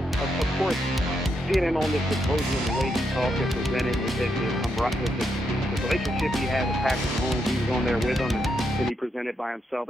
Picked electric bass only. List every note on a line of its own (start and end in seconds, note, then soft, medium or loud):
0.00 0.11 F1 medium
0.13 0.39 F1 medium
0.42 0.68 F#1 medium
0.69 0.96 C2 medium
0.98 1.24 F1 loud
1.26 1.52 F1 medium
1.54 1.80 F1 medium
1.82 2.35 F#1 medium
2.39 2.59 C1 medium
2.67 2.87 C1 medium
2.95 3.15 C1 medium
3.23 3.43 C1 loud
3.52 3.72 C1 loud
3.79 4.00 C1 loud
4.07 4.28 C1 loud
4.36 4.56 A#1 medium
4.64 4.84 C1 medium
4.93 5.13 C1 medium
5.22 5.41 C1 medium
5.49 5.69 C1 medium
5.77 5.97 C1 medium
6.05 6.25 C1 medium
6.33 6.53 E1 loud
6.61 6.81 C1 loud
6.90 7.10 C#1 medium
7.18 7.38 C#1 medium
7.46 7.66 C#1 loud
7.74 7.94 C#1 medium
8.02 8.22 C#1 medium
8.30 8.50 C#1 loud
8.60 8.79 C#1 medium
8.88 8.91 A#1 medium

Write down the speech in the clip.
of, of course, him on this symposium, the way he talked and presented, and, and the, the, the the relationship he had with Patrick Mahomes, he was on there with him, and then he presented by himself.